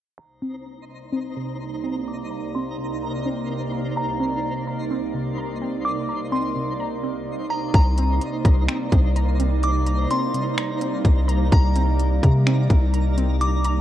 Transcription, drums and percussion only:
0, 0, Header, 1, 2, 480
1, 0, Start_track
1, 0, Key_signature, -3, "minor"
1, 0, Tempo, 472441
1, 186, Time_signature, 4, 2, 24, 8
1, 14029, End_track
2, 0, Start_track
2, 0, Title_t, "Drums"
2, 7865, Note_on_c, 9, 36, 127
2, 7866, Note_on_c, 9, 42, 70
2, 7967, Note_off_c, 9, 36, 0
2, 7967, Note_off_c, 9, 42, 0
2, 8104, Note_on_c, 9, 42, 84
2, 8205, Note_off_c, 9, 42, 0
2, 8345, Note_on_c, 9, 42, 65
2, 8447, Note_off_c, 9, 42, 0
2, 8586, Note_on_c, 9, 36, 94
2, 8588, Note_on_c, 9, 42, 70
2, 8688, Note_off_c, 9, 36, 0
2, 8690, Note_off_c, 9, 42, 0
2, 8826, Note_on_c, 9, 26, 121
2, 8826, Note_on_c, 9, 42, 63
2, 8928, Note_off_c, 9, 26, 0
2, 8928, Note_off_c, 9, 42, 0
2, 9065, Note_on_c, 9, 36, 104
2, 9065, Note_on_c, 9, 42, 81
2, 9167, Note_off_c, 9, 36, 0
2, 9167, Note_off_c, 9, 42, 0
2, 9306, Note_on_c, 9, 42, 76
2, 9408, Note_off_c, 9, 42, 0
2, 9547, Note_on_c, 9, 42, 83
2, 9649, Note_off_c, 9, 42, 0
2, 9785, Note_on_c, 9, 42, 72
2, 9887, Note_off_c, 9, 42, 0
2, 10023, Note_on_c, 9, 42, 87
2, 10124, Note_off_c, 9, 42, 0
2, 10266, Note_on_c, 9, 42, 64
2, 10368, Note_off_c, 9, 42, 0
2, 10508, Note_on_c, 9, 42, 69
2, 10610, Note_off_c, 9, 42, 0
2, 10747, Note_on_c, 9, 26, 122
2, 10747, Note_on_c, 9, 42, 62
2, 10848, Note_off_c, 9, 26, 0
2, 10848, Note_off_c, 9, 42, 0
2, 10986, Note_on_c, 9, 42, 78
2, 11088, Note_off_c, 9, 42, 0
2, 11225, Note_on_c, 9, 36, 87
2, 11226, Note_on_c, 9, 42, 74
2, 11327, Note_off_c, 9, 36, 0
2, 11327, Note_off_c, 9, 42, 0
2, 11468, Note_on_c, 9, 42, 80
2, 11570, Note_off_c, 9, 42, 0
2, 11705, Note_on_c, 9, 36, 127
2, 11705, Note_on_c, 9, 42, 74
2, 11807, Note_off_c, 9, 36, 0
2, 11807, Note_off_c, 9, 42, 0
2, 11943, Note_on_c, 9, 42, 85
2, 12045, Note_off_c, 9, 42, 0
2, 12186, Note_on_c, 9, 42, 67
2, 12287, Note_off_c, 9, 42, 0
2, 12426, Note_on_c, 9, 36, 97
2, 12428, Note_on_c, 9, 42, 69
2, 12527, Note_off_c, 9, 36, 0
2, 12530, Note_off_c, 9, 42, 0
2, 12667, Note_on_c, 9, 26, 123
2, 12667, Note_on_c, 9, 42, 63
2, 12768, Note_off_c, 9, 42, 0
2, 12769, Note_off_c, 9, 26, 0
2, 12905, Note_on_c, 9, 36, 106
2, 12906, Note_on_c, 9, 42, 77
2, 13007, Note_off_c, 9, 36, 0
2, 13008, Note_off_c, 9, 42, 0
2, 13146, Note_on_c, 9, 42, 73
2, 13248, Note_off_c, 9, 42, 0
2, 13388, Note_on_c, 9, 42, 80
2, 13490, Note_off_c, 9, 42, 0
2, 13625, Note_on_c, 9, 42, 72
2, 13727, Note_off_c, 9, 42, 0
2, 13863, Note_on_c, 9, 42, 84
2, 13965, Note_off_c, 9, 42, 0
2, 14029, End_track
0, 0, End_of_file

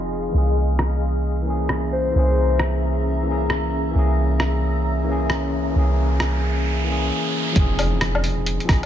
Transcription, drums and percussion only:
0, 0, Header, 1, 2, 480
1, 0, Start_track
1, 0, Tempo, 451128
1, 363, Time_signature, 4, 2, 24, 8
1, 9425, End_track
2, 0, Start_track
2, 0, Title_t, "Drums"
2, 840, Note_on_c, 9, 37, 93
2, 946, Note_off_c, 9, 37, 0
2, 1800, Note_on_c, 9, 37, 94
2, 1907, Note_off_c, 9, 37, 0
2, 2761, Note_on_c, 9, 37, 93
2, 2867, Note_off_c, 9, 37, 0
2, 3723, Note_on_c, 9, 37, 87
2, 3829, Note_off_c, 9, 37, 0
2, 4680, Note_on_c, 9, 37, 88
2, 4786, Note_off_c, 9, 37, 0
2, 5636, Note_on_c, 9, 37, 89
2, 5742, Note_off_c, 9, 37, 0
2, 6597, Note_on_c, 9, 37, 94
2, 6704, Note_off_c, 9, 37, 0
2, 8042, Note_on_c, 9, 42, 58
2, 8043, Note_on_c, 9, 36, 113
2, 8149, Note_off_c, 9, 36, 0
2, 8149, Note_off_c, 9, 42, 0
2, 8286, Note_on_c, 9, 46, 74
2, 8286, Note_on_c, 9, 77, 38
2, 8392, Note_off_c, 9, 46, 0
2, 8392, Note_off_c, 9, 77, 0
2, 8523, Note_on_c, 9, 37, 111
2, 8523, Note_on_c, 9, 42, 57
2, 8630, Note_off_c, 9, 37, 0
2, 8630, Note_off_c, 9, 42, 0
2, 8671, Note_on_c, 9, 77, 68
2, 8765, Note_on_c, 9, 46, 67
2, 8778, Note_off_c, 9, 77, 0
2, 8871, Note_off_c, 9, 46, 0
2, 9006, Note_on_c, 9, 42, 57
2, 9113, Note_off_c, 9, 42, 0
2, 9155, Note_on_c, 9, 42, 34
2, 9246, Note_on_c, 9, 36, 104
2, 9246, Note_on_c, 9, 37, 108
2, 9246, Note_on_c, 9, 46, 75
2, 9261, Note_off_c, 9, 42, 0
2, 9352, Note_off_c, 9, 36, 0
2, 9352, Note_off_c, 9, 37, 0
2, 9352, Note_off_c, 9, 46, 0
2, 9425, End_track
0, 0, End_of_file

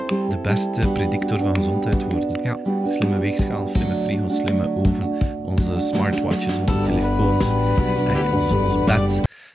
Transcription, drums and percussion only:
0, 0, Header, 1, 2, 480
1, 0, Start_track
1, 0, Key_signature, 1, "major"
1, 0, Tempo, 730816
1, 545, Time_signature, 4, 2, 24, 8
1, 6080, End_track
2, 0, Start_track
2, 0, Title_t, "Drums"
2, 61, Note_on_c, 9, 26, 96
2, 62, Note_on_c, 9, 82, 70
2, 126, Note_off_c, 9, 26, 0
2, 128, Note_off_c, 9, 82, 0
2, 307, Note_on_c, 9, 82, 39
2, 373, Note_off_c, 9, 82, 0
2, 539, Note_on_c, 9, 82, 62
2, 543, Note_on_c, 9, 36, 92
2, 605, Note_off_c, 9, 82, 0
2, 609, Note_off_c, 9, 36, 0
2, 783, Note_on_c, 9, 82, 47
2, 848, Note_off_c, 9, 82, 0
2, 901, Note_on_c, 9, 82, 45
2, 967, Note_off_c, 9, 82, 0
2, 1019, Note_on_c, 9, 82, 75
2, 1021, Note_on_c, 9, 26, 95
2, 1084, Note_off_c, 9, 82, 0
2, 1086, Note_off_c, 9, 26, 0
2, 1265, Note_on_c, 9, 36, 90
2, 1266, Note_on_c, 9, 82, 45
2, 1330, Note_off_c, 9, 36, 0
2, 1332, Note_off_c, 9, 82, 0
2, 1382, Note_on_c, 9, 82, 46
2, 1387, Note_on_c, 9, 26, 30
2, 1447, Note_off_c, 9, 82, 0
2, 1452, Note_off_c, 9, 26, 0
2, 1508, Note_on_c, 9, 82, 74
2, 1574, Note_off_c, 9, 82, 0
2, 1741, Note_on_c, 9, 82, 46
2, 1807, Note_off_c, 9, 82, 0
2, 1983, Note_on_c, 9, 26, 84
2, 1985, Note_on_c, 9, 82, 67
2, 2049, Note_off_c, 9, 26, 0
2, 2051, Note_off_c, 9, 82, 0
2, 2226, Note_on_c, 9, 36, 83
2, 2226, Note_on_c, 9, 82, 40
2, 2292, Note_off_c, 9, 36, 0
2, 2292, Note_off_c, 9, 82, 0
2, 2341, Note_on_c, 9, 82, 42
2, 2407, Note_off_c, 9, 82, 0
2, 2461, Note_on_c, 9, 82, 62
2, 2464, Note_on_c, 9, 36, 100
2, 2527, Note_off_c, 9, 82, 0
2, 2530, Note_off_c, 9, 36, 0
2, 2702, Note_on_c, 9, 82, 49
2, 2768, Note_off_c, 9, 82, 0
2, 2827, Note_on_c, 9, 82, 43
2, 2892, Note_off_c, 9, 82, 0
2, 2940, Note_on_c, 9, 82, 78
2, 2942, Note_on_c, 9, 26, 95
2, 3006, Note_off_c, 9, 82, 0
2, 3008, Note_off_c, 9, 26, 0
2, 3184, Note_on_c, 9, 36, 88
2, 3184, Note_on_c, 9, 82, 43
2, 3250, Note_off_c, 9, 36, 0
2, 3250, Note_off_c, 9, 82, 0
2, 3299, Note_on_c, 9, 82, 45
2, 3364, Note_off_c, 9, 82, 0
2, 3423, Note_on_c, 9, 36, 83
2, 3428, Note_on_c, 9, 82, 70
2, 3489, Note_off_c, 9, 36, 0
2, 3494, Note_off_c, 9, 82, 0
2, 3662, Note_on_c, 9, 82, 44
2, 3663, Note_on_c, 9, 36, 85
2, 3727, Note_off_c, 9, 82, 0
2, 3728, Note_off_c, 9, 36, 0
2, 3903, Note_on_c, 9, 38, 48
2, 3969, Note_off_c, 9, 38, 0
2, 4022, Note_on_c, 9, 38, 48
2, 4088, Note_off_c, 9, 38, 0
2, 4142, Note_on_c, 9, 38, 72
2, 4208, Note_off_c, 9, 38, 0
2, 4262, Note_on_c, 9, 38, 78
2, 4328, Note_off_c, 9, 38, 0
2, 4383, Note_on_c, 9, 49, 99
2, 4385, Note_on_c, 9, 36, 110
2, 4448, Note_off_c, 9, 49, 0
2, 4451, Note_off_c, 9, 36, 0
2, 4624, Note_on_c, 9, 82, 55
2, 4689, Note_off_c, 9, 82, 0
2, 4746, Note_on_c, 9, 82, 53
2, 4812, Note_off_c, 9, 82, 0
2, 4860, Note_on_c, 9, 82, 89
2, 4862, Note_on_c, 9, 38, 108
2, 4926, Note_off_c, 9, 82, 0
2, 4928, Note_off_c, 9, 38, 0
2, 5106, Note_on_c, 9, 36, 98
2, 5107, Note_on_c, 9, 82, 50
2, 5172, Note_off_c, 9, 36, 0
2, 5173, Note_off_c, 9, 82, 0
2, 5225, Note_on_c, 9, 82, 54
2, 5230, Note_on_c, 9, 38, 33
2, 5291, Note_off_c, 9, 82, 0
2, 5296, Note_off_c, 9, 38, 0
2, 5351, Note_on_c, 9, 82, 80
2, 5417, Note_off_c, 9, 82, 0
2, 5588, Note_on_c, 9, 82, 54
2, 5654, Note_off_c, 9, 82, 0
2, 5827, Note_on_c, 9, 38, 104
2, 5829, Note_on_c, 9, 82, 82
2, 5893, Note_off_c, 9, 38, 0
2, 5895, Note_off_c, 9, 82, 0
2, 6080, End_track
0, 0, End_of_file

